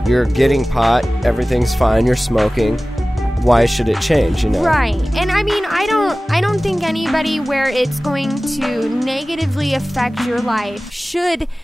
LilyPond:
<<
  \new Staff \with { instrumentName = "Nylon-string guitar" } { \time 4/4 \key a \dorian \tempo 4 = 154 a'8. g'16 a'4. fis'8 g'4 | fis'8. e'16 fis'4. d'8 d'8 fis'8 | g'8. fis'16 g'4. e'8 fis'4 | e'8. d'16 e'4. d'8 d'8 g'8 |
r1 | r1 | r1 | }
  \new Staff \with { instrumentName = "Synth pluck" } { \time 4/4 \key a \dorian r1 | r1 | r1 | r1 |
a,8 e8 g8 a8 c'8 a4. | d8 fis8 a8 d'8 d''8 d'4. | g,8 d8 g8 a8 b8 a4. | }
  \new Staff \with { instrumentName = "808-style bass" } { \clef bass \time 4/4 \key a \dorian a,,8 a,,2 c,8 a,,4 | d,,8 fis,,2. d,,8 | g,,8 g,,4~ g,,16 g,16. g,,16. g,,8 g,,8 r8 | g,,8 g,,4. r2 |
r1 | r1 | r1 | }
  \new DrumStaff \with { instrumentName = "Drums" } \drummode { \time 4/4 <hh bd>8 <hh bd>32 hh32 hh32 hh32 hh32 hh32 hh32 hh32 hh8 <hc hh>8 <hh bd>8 <hh bd>8 <hh hho>16 hh16 | <hh bd>8 <hh bd>8 \tuplet 3/2 { hh16 hh16 hh16 hh16 r16 r16 } <hc hh>8 hh8 hh8 <hh bd>8 | <hh bd>8 <hh bd>32 hh32 hh32 hh32 hh32 hh32 hh32 hh32 hh8 <hc hh>8 <hh bd>8 <hh bd>8 <hh hho>16 hh16 | \tuplet 3/2 { <hh bd>16 r16 r16 <hh bd>16 hh16 hh16 } hh16 hh16 hh8 <hc hh>8 hh32 hh32 hh32 hh32 hh8 hho8 |
hh8 hh32 hh32 hh32 hh32 hh32 hh32 hh32 hh32 hh8 <hc hh>8 hh8 hh8 <hh hho>16 hh16 | hh8 hh8 \tuplet 3/2 { hh16 hh16 hh16 hh16 r16 r16 } <hc hh>8 hh8 hh8 hh8 | hh8 hh32 hh32 hh32 hh32 hh32 hh32 hh32 hh32 hh8 <hc hh>8 hh8 hh8 <hh hho>16 hh16 | }
>>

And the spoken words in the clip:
You're getting pot, everything's fine, you're smoking. Why should it change? You know, Right. And I mean, I don't I don't think anybody where it's going to negatively affect your life should